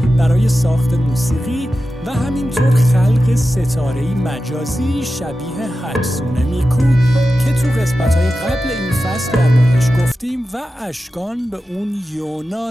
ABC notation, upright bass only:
X:1
M:4/4
L:1/16
Q:"Swing 16ths" 1/4=71
K:Bm
V:1 name="Upright bass" clef=bass
B,,,6 E,, z3 F,,,2 B,,,4- | B,,,4 z2 E,, z4 z F,,,2 D,, B,,, | B,,,6 E,, z3 F,,,2 B,,,4 |]